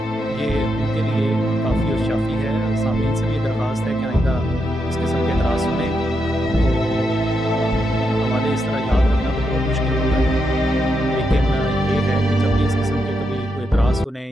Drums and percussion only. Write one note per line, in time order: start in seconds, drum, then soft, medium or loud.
0.50 taiko medium
1.70 taiko medium
2.93 taiko medium
4.15 taiko medium
5.35 taiko medium
6.54 taiko medium
7.73 taiko medium
8.92 taiko medium
10.11 taiko medium
11.31 taiko medium
12.51 taiko medium
13.72 taiko medium